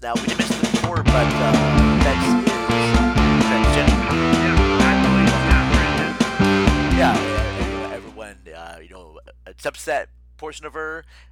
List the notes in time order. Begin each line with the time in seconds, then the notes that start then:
0.15 snare
0.27 snare
0.39 snare
0.50 snare
0.63 snare
0.74 snare
0.84 mid tom
0.96 mid tom
1.06 D2 D3 A3 D4 F4 A4 D5, kick, snare, ride
1.30 D2 D3 A3 A4, ride
1.34 F4 D5
1.54 D2 D3 A3, snare, ride
1.59 F4 A4 D5
1.76 D2 D3 A3, kick, ride
1.99 F2 F3 C4 F4, kick, snare, ride
2.05 F4 A4 C5
2.23 muted distorted electric guitar stroke, muted picked electric bass stroke, ride
2.47 F4 A4 D5, snare, ride
2.69 A#2 A#3 F4 A#4, ride
2.93 F4 A4 F5, muted distorted electric guitar stroke, muted picked electric bass stroke, kick, snare, ride
3.16 D2 D3 A3 D4 F4 A4 D5, kick, ride
3.39 A2 A3 E4 A4, snare, ride
3.44 F4 A4 D5
3.63 D2 D3 A3 D4, kick, ride
3.87 F4, muted distorted electric guitar stroke, muted picked electric bass stroke, kick, snare, ride
3.92 A4 D5
4.08 E2 E3 E4 B4 E5, ride
4.12 B3 E4
4.33 snare, ride
4.57 G2 G3 D4 G4 A4 D5 F5, kick, ride
4.79 C2 C3 G3 C4 G4 C5 G5, snare, ride
5.03 C2 C3 G3 G4 C5 G5, ride
5.24 C2 C3 G4 C5 G5, snare, ride
5.28 G3
5.49 C2 C3 G3, kick, ride
5.71 D2 D3 A3 D4 G4 C5 G5, kick, snare, ride
5.96 muted distorted electric guitar stroke, muted picked electric bass stroke, ride
6.20 G4 C5 G5, snare, ride
6.40 G2 G3 D4 G4
6.44 ride
6.65 D2 D3 A3 D4 G4 C5, kick, snare, ride
6.70 G5
6.89 F2 F3 C4 F4 G4, kick, ride
6.93 C5 G5
7.11 G2 G3 D4 G4 D5, snare, ride
7.16 G4 G5
7.38 kick, ride
7.59 G2 G3 D4 G4 D5 A5, kick, snare, ride
7.85 ride
8.05 C2 C3 G3 C4 G4 C5 G5, snare, ride
8.32 ride